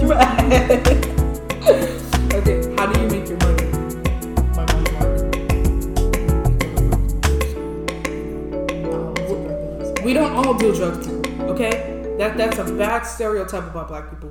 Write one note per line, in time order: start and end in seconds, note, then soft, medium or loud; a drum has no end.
0.00 0.32 A1 loud
0.00 2.12 C#3 medium
0.00 4.97 A3 medium
0.00 0.35 B3 medium
0.00 4.97 B3 medium
0.00 0.35 C#4 medium
0.00 0.35 E4 medium
0.00 2.12 E4 medium
0.00 0.35 A4 loud
0.07 shaker medium
0.22 finger snap medium
0.22 cross-stick loud
0.22 shaker soft
0.39 0.79 A1 loud
0.39 0.82 B3 medium
0.39 0.82 C#4 medium
0.39 0.82 E4 medium
0.39 0.83 A4 medium
0.39 0.53 A4 medium
0.39 finger snap medium
0.39 kick loud
0.39 cross-stick loud
0.39 low bongo medium
0.39 shaker medium
0.54 kick medium
0.54 high bongo medium
0.54 low conga medium
0.54 shaker medium
0.71 shaker medium
0.86 1.28 B1 medium
0.86 1.15 B3 medium
0.86 1.16 C#4 medium
0.86 1.16 E4 medium
0.86 1.16 A4 medium
0.86 1.01 A4 medium
0.86 kick loud
0.86 clap medium
0.86 open hi-hat medium
0.86 shaker medium
1.03 finger snap medium
1.03 cross-stick medium
1.03 low bongo medium
1.03 shaker loud
1.18 1.35 B3 loud
1.18 1.35 C#4 medium
1.18 1.35 E4 medium
1.18 1.35 A4 loud
1.18 kick loud
1.18 low conga medium
1.18 shaker medium
1.35 shaker medium
1.49 finger snap medium
1.49 cross-stick medium
1.49 low bongo medium
1.49 shaker medium
1.66 1.82 B3 medium
1.66 1.82 C#4 medium
1.66 1.82 E4 medium
1.66 1.82 A4 medium
1.66 shaker loud
1.81 high bongo medium
1.81 shaker medium
1.98 shaker soft
2.13 3.24 B1 loud
2.13 7.52 E3 medium
2.13 2.31 B3 medium
2.13 2.31 E4 medium
2.13 7.52 F#4 medium
2.13 2.31 F#4 medium
2.13 2.31 A4 medium
2.13 clap loud
2.13 shaker medium
2.30 finger snap medium
2.30 cross-stick medium
2.30 shaker medium
2.45 2.90 B3 medium
2.45 2.90 E4 medium
2.45 2.90 F#4 medium
2.45 2.90 A4 loud
2.45 2.60 B4 loud
2.45 kick loud
2.45 low conga medium
2.45 shaker medium
2.62 shaker medium
2.78 finger snap medium
2.78 cross-stick medium
2.78 shaker medium
2.94 3.38 B3 medium
2.94 3.38 E4 medium
2.94 3.38 F#4 medium
2.94 3.38 A4 medium
2.94 3.08 C#5 medium
2.94 finger snap medium
2.94 kick loud
2.94 cross-stick medium
2.94 low bongo medium
2.94 shaker medium
3.10 high bongo medium
3.10 low conga medium
3.10 shaker medium
3.26 shaker medium
3.41 3.83 B1 loud
3.41 3.71 B3 medium
3.41 3.71 E4 medium
3.41 3.71 F#4 medium
3.41 3.71 A4 medium
3.41 3.56 B4 medium
3.41 kick loud
3.41 clap medium
3.41 open hi-hat medium
3.41 shaker medium
3.58 finger snap medium
3.58 cross-stick medium
3.58 low bongo medium
3.58 shaker medium
3.73 3.90 B3 loud
3.73 3.90 E4 medium
3.73 3.90 F#4 medium
3.73 3.90 A4 loud
3.73 low conga medium
3.73 shaker medium
3.90 shaker medium
4.05 finger snap medium
4.05 kick medium
4.05 cross-stick medium
4.05 low bongo medium
4.05 shaker medium
4.21 4.37 B3 medium
4.21 4.37 E4 medium
4.21 4.38 F#4 medium
4.21 4.38 A4 medium
4.21 shaker loud
4.37 4.65 B1 loud
4.37 high bongo medium
4.37 shaker medium
4.54 shaker soft
4.69 4.96 F#1 medium
4.69 4.86 B3 medium
4.69 4.86 E4 medium
4.69 4.86 F#4 medium
4.69 4.86 A4 medium
4.69 clap loud
4.69 shaker medium
4.86 finger snap medium
4.86 cross-stick loud
4.86 shaker medium
5.01 5.43 F#1 loud
5.01 7.54 A3 medium
5.01 5.45 C#4 medium
5.01 7.54 C#4 medium
5.01 5.45 E4 medium
5.01 5.45 F#4 medium
5.01 5.46 A4 loud
5.01 5.16 C#5 loud
5.01 low conga medium
5.01 shaker medium
5.18 shaker medium
5.33 finger snap medium
5.33 cross-stick loud
5.33 shaker soft
5.49 5.90 F#1 loud
5.49 5.93 C#4 medium
5.49 5.93 E4 medium
5.49 5.93 F#4 medium
5.49 5.93 A4 medium
5.49 5.63 A4 medium
5.49 finger snap medium
5.49 kick loud
5.49 cross-stick medium
5.49 low bongo medium
5.49 shaker medium
5.65 kick medium
5.65 high bongo medium
5.65 low conga medium
5.65 shaker medium
5.81 shaker medium
5.96 6.24 E1 loud
5.96 6.26 C#4 medium
5.96 6.26 E4 medium
5.96 6.26 F#4 medium
5.96 6.26 A4 medium
5.96 6.12 A4 medium
5.96 open hi-hat medium
5.96 shaker medium
6.13 finger snap medium
6.13 cross-stick medium
6.13 low bongo medium
6.13 shaker medium
6.28 6.45 C#4 loud
6.28 6.45 E4 medium
6.28 6.46 F#4 medium
6.28 6.46 A4 loud
6.28 kick loud
6.28 low conga medium
6.28 shaker medium
6.45 6.58 E1 medium
6.45 mid tom loud
6.45 shaker medium
6.60 finger snap medium
6.60 cross-stick medium
6.60 low bongo medium
6.60 shaker medium
6.77 6.90 F#1 medium
6.77 6.93 C#4 medium
6.77 6.93 E4 medium
6.77 6.93 F#4 medium
6.77 6.93 A4 medium
6.77 mid tom loud
6.77 shaker loud
6.92 7.20 F#1 loud
6.92 high bongo medium
6.92 shaker medium
7.09 shaker soft
7.24 7.52 C#2 medium
7.24 7.41 C#4 medium
7.24 7.41 E4 medium
7.24 7.41 F#4 medium
7.24 7.41 A4 medium
7.24 7.39 A4 medium
7.24 clap medium
7.24 open hi-hat medium
7.24 shaker medium
7.41 finger snap medium
7.41 cross-stick medium
7.41 high bongo medium
7.41 shaker loud
7.56 12.31 E3 medium
7.56 10.09 A3 medium
7.56 8.01 D4 medium
7.56 10.09 D4 medium
7.56 8.01 E4 medium
7.56 8.01 F#4 medium
7.56 10.09 F#4 medium
7.56 8.01 A4 loud
7.88 finger snap medium
7.88 cross-stick medium
8.04 8.48 D4 medium
8.04 8.48 E4 medium
8.04 8.48 F#4 medium
8.04 8.48 A4 medium
8.04 8.18 A4 medium
8.04 finger snap medium
8.04 cross-stick medium
8.52 8.81 D4 medium
8.52 8.81 E4 medium
8.52 8.81 F#4 medium
8.52 8.82 A4 medium
8.52 8.67 C#5 medium
8.69 finger snap medium
8.69 cross-stick medium
8.84 9.01 D4 medium
8.84 9.01 E4 medium
8.84 9.01 F#4 medium
8.84 9.01 A4 loud
8.84 8.99 B4 medium
9.16 9.31 C#5 medium
9.16 finger snap medium
9.16 cross-stick medium
9.32 9.48 D4 medium
9.32 9.48 E4 medium
9.32 9.48 F#4 medium
9.32 9.48 A4 medium
9.49 9.62 D5 medium
9.79 9.96 D4 medium
9.79 9.97 E4 medium
9.79 9.97 F#4 medium
9.79 9.97 A4 medium
9.79 9.94 C#5 medium
9.96 finger snap medium
9.96 cross-stick medium
10.11 10.56 B3 medium
10.11 12.90 B3 medium
10.11 10.56 C#4 medium
10.11 12.33 C#4 medium
10.11 10.56 E4 medium
10.11 12.90 A4 medium
10.11 10.56 A4 medium
10.43 finger snap medium
10.43 cross-stick medium
10.60 11.04 B3 medium
10.60 11.04 C#4 medium
10.60 11.04 E4 medium
10.60 11.04 A4 medium
10.60 10.74 B4 medium
10.60 finger snap medium
10.60 cross-stick medium
11.07 11.37 B3 medium
11.07 11.37 C#4 medium
11.07 11.37 E4 medium
11.07 11.37 A4 medium
11.07 11.22 A4 medium
11.24 finger snap medium
11.24 cross-stick medium
11.39 11.56 B3 medium
11.39 11.56 C#4 medium
11.39 11.56 E4 medium
11.39 11.56 A4 medium
11.39 11.54 C#5 medium
11.71 11.86 C#5 medium
11.71 finger snap medium
11.71 cross-stick medium
11.87 12.03 B3 medium
11.87 12.03 C#4 medium
11.87 12.04 E4 medium
11.87 12.04 A4 medium
12.04 12.49 A4 medium
12.35 12.90 F#3 medium
12.35 12.52 B3 medium
12.35 12.52 E4 medium
12.35 12.90 E4 medium
12.35 12.52 F#4 medium
12.35 12.52 A4 medium
12.52 finger snap medium
12.52 cross-stick medium
12.67 12.90 B3 medium
12.67 12.90 E4 medium
12.67 12.90 F#4 medium
12.67 12.90 A4 loud
12.67 shaker medium
12.84 shaker medium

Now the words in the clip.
You're mad. okay, how do you make your money? By going to work. We, we go to work and we go to school. You know, Not all of us are drug dealers. Okay? we don't all deal drugs, people. Okay, that that's a bad stereotype about black people.